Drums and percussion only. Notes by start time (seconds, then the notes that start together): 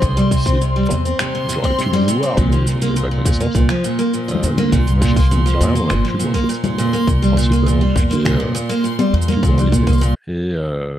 0.02 kick, shaker
0.17 shaker
0.31 kick, shaker
0.46 kick, shaker
0.62 shaker
0.91 shaker
1.06 shaker
1.19 finger snap, shaker
1.49 shaker
1.64 kick, shaker
1.79 shaker
1.93 low conga, shaker
2.08 shaker
2.23 shaker
2.37 kick, shaker
2.52 shaker
2.67 shaker
2.82 shaker
2.96 shaker
3.25 kick, shaker
3.41 shaker
3.55 kick, shaker
3.69 finger snap
3.84 shaker
3.99 shaker
4.14 shaker
4.29 shaker
4.35 low conga
4.43 shaker
4.57 low conga, shaker
4.72 kick, shaker
4.88 shaker
5.02 kick, shaker
5.16 kick, shaker
5.32 shaker
5.47 shaker
5.62 shaker
5.76 shaker
5.90 finger snap, shaker
6.20 shaker
6.34 kick, shaker
6.50 shaker
6.64 low conga, shaker
6.79 shaker
6.94 shaker
7.07 kick, shaker
7.24 shaker
7.38 shaker
7.53 shaker
7.68 shaker
7.96 kick, shaker
8.12 shaker
8.25 finger snap, kick, shaker
8.56 shaker
8.71 shaker
8.85 shaker
8.99 low conga, shaker
9.22 shaker
9.29 low conga, shaker
9.43 kick, shaker
9.59 shaker
9.72 kick, shaker
9.87 kick, shaker
9.93 shaker
9.98 shaker
10.03 shaker